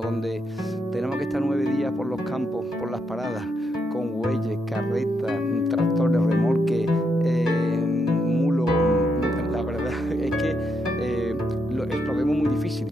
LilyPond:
<<
  \new Staff \with { instrumentName = "Harp" } { \time 4/4 \key d \major \tempo 4 = 56 r1 | r2. a'4 | b'8 a'4 cis''8 d''4 a'4 | }
  \new Staff \with { instrumentName = "Harp" } { \clef bass \time 4/4 \key d \major a,8 fis8 d'8 a8 fis8 a8 d'8 a8 | a,8 g8 cis'8 e8 g8 e8 cis'8 e8 | d,8 fis8 d'8 a,8 fis8 a,8 d'8 a,8 | }
>>